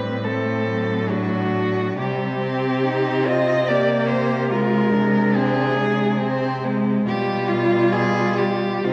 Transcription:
cello
Already playing: A2 G3 C4 B4
0.23 A3 C4 A4
0.67 F#3
1.09 D4 F#4
1.97 C3 G3 C4 G4
2.42 C4
2.83 D#4
3.25 F4 D#5
3.67 A#3 G4 D5
4.08 C5
4.50 G#3 F4 A#4
4.92 D4
5.35 C4 G#4
5.76 G#3
6.18 C4
6.64 G#3
7.06 B2 G3 F4 G4
7.48 F4
7.92 G#4
8.37 G4
8.84 C3 C4 D#4 F4

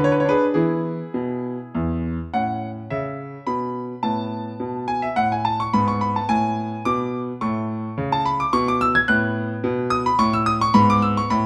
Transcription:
grand piano
Already playing: D3
0.04 C#5
0.12 B4
0.20 C#5
0.25 D4
0.29 G#4 B4
0.54 E3 B3 E4 G#4
1.14 B2
1.75 E2
2.34 A2 C#4 F#5
2.90 C#3 E5
3.47 B2 B5
4.03 A2 B3 A5
4.60 B2
4.88 G#5
5.02 E5
5.16 A2 F#5
5.32 G#5
5.45 A5
5.60 C#6
5.73 G#2 B3 B5
5.88 C#6
6.01 B5
6.16 A5
6.29 A2 G#5
6.85 B2 D6
7.41 A2 A3 C#6
7.98 C#3
8.12 A5
8.26 B5
8.40 D6
8.53 B2 C#6
8.68 D6
8.81 E6
8.95 G#6
9.08 A2 B3 F#6
9.64 B2
9.90 D#6
10.06 B5
10.19 A2 C#6
10.33 E6
10.46 D#6
10.61 C#6
10.74 G#2 B3 B5
10.90 D6
11.02 E6
11.17 C#6
11.30 A2 B5

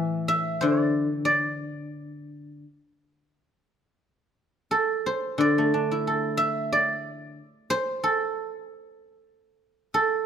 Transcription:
guzheng
Already playing: A2 E3 A4 C5 D5 E5
0.28 E5
0.61 D3 C5
0.80 D5
1.25 D5
4.71 A4
5.06 C5
5.38 D3 D5
5.58 A3
5.74 D4
5.91 E4
6.07 A4
6.37 E5
6.72 D5
7.70 C5
8.04 A4
9.94 A4

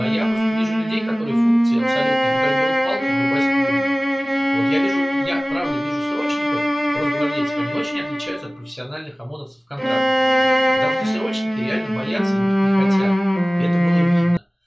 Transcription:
cello
Already playing: A3
1.26 A#3
1.82 C4
3.02 C#4
4.27 C#4
5.65 D4
9.80 C4
11.03 A3
12.17 G3
13.35 F3

